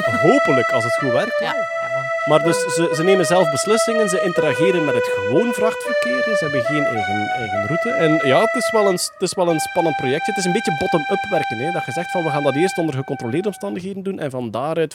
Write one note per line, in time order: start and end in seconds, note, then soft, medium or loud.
0.04 1.01 E5 medium
0.99 1.48 D5 medium
1.47 2.52 E5 medium
2.44 2.93 B4 medium
2.92 3.41 D#5 medium
3.38 3.63 E5 medium
3.64 3.89 E5 medium
3.89 4.38 D#5 medium
4.37 5.32 B4 medium
5.34 5.86 B4 medium
5.86 6.61 D5 medium
6.65 6.94 E5 medium
6.95 7.54 F#5 medium
7.53 8.93 E5 medium
9.49 12.80 G5 medium